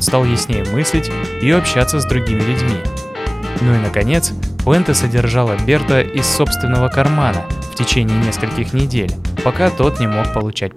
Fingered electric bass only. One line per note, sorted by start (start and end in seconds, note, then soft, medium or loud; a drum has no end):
0.08 muted fingered electric bass stroke soft
0.23 0.34 F2 loud
0.53 0.64 C2 medium
0.95 1.19 A1 medium
1.24 1.38 F1 medium
1.53 1.67 E1 medium
1.82 2.20 F1 loud
2.27 2.38 F2 loud
2.41 muted fingered electric bass stroke soft
2.56 2.67 F2 loud
2.86 2.96 C2 medium
3.27 3.52 A1 medium
3.57 3.70 F1 medium
3.86 4.00 E1 medium
4.14 4.53 F1 loud
4.60 4.71 F2 loud
4.74 muted fingered electric bass stroke medium
4.90 5.00 F2 loud
5.18 5.29 C2 medium
5.59 5.84 A1 medium
5.89 6.03 F1 medium
6.19 6.32 E1 loud
6.47 6.86 F1 loud
6.93 7.03 F2 loud
7.05 muted fingered electric bass stroke soft
7.22 7.32 F2 loud
7.51 7.61 C2 medium
7.92 8.17 A1 medium
8.21 8.35 F1 medium
8.51 8.65 E1 loud
8.80 9.18 F1 loud
9.25 9.36 F2 loud
9.38 muted fingered electric bass stroke soft
9.54 9.65 F2 loud
9.83 9.94 C2 medium
10.25 10.41 A1 medium